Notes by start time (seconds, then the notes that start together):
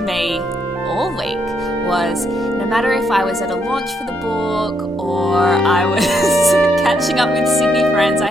Already playing: A#1 F4 D5 F5
0.28 C2 F4 C5 F5
0.76 A5
1.23 D2 D4 A#4 G5
2.18 C4 A#4 F5
2.66 A#3
3.13 F5
3.61 G5
4.07 F2 D4 F5
5.00 G2 C4 G4 A#5
6.01 F2 A#3 D5
6.49 D4
6.96 D#2 C4 D#5 G5
7.94 C4 G5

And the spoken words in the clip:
me all week was no matter if I was at a launch for the book or I was catching up with Sydney friends I